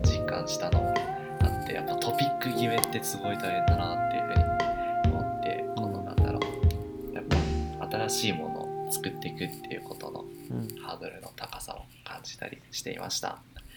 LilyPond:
<<
  \new Staff \with { instrumentName = "Soft synth lead" } { \time 4/4 \key ees \major \tempo 4 = 66 ees''8. f''16 g''4 f''4 g''8 f''8~ | f''2.~ f''8 r8 | g''1 | }
  \new Staff \with { instrumentName = "FM electric piano" } { \time 4/4 \key ees \major << { <aes' c''>16 r2. r8. | r1 | r1 | } \\ { <d ees bes f' g'>4 r8 <ees bes d' f' g'>8. r8 <ees bes d' f' g'>8. r8 | <bes, bes c' ees' aes'>4 r8 <bes, bes c' ees' g'>8. r8 <bes, bes c' ees' aes'>8. r8 | <ees bes d' f' g'>1 | } >> }
  \new DrumStaff \with { instrumentName = "Drums" } \drummode { \time 4/4 bd8. bd16 ss8 bd8 r4 ss4 | bd8. bd16 ss8 bd8 r8. bd16 ss16 bd8. | <hho sn tomfh>4 r4 r4 r4 | }
>>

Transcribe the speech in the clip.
実感したのもあってやっぱトピック決めってすごい大変だなっていうふうに思ってこのうんなんだろう。やっぱ新しいものを作っていくっていうことのうん。ハードルの高さを感じたりしていました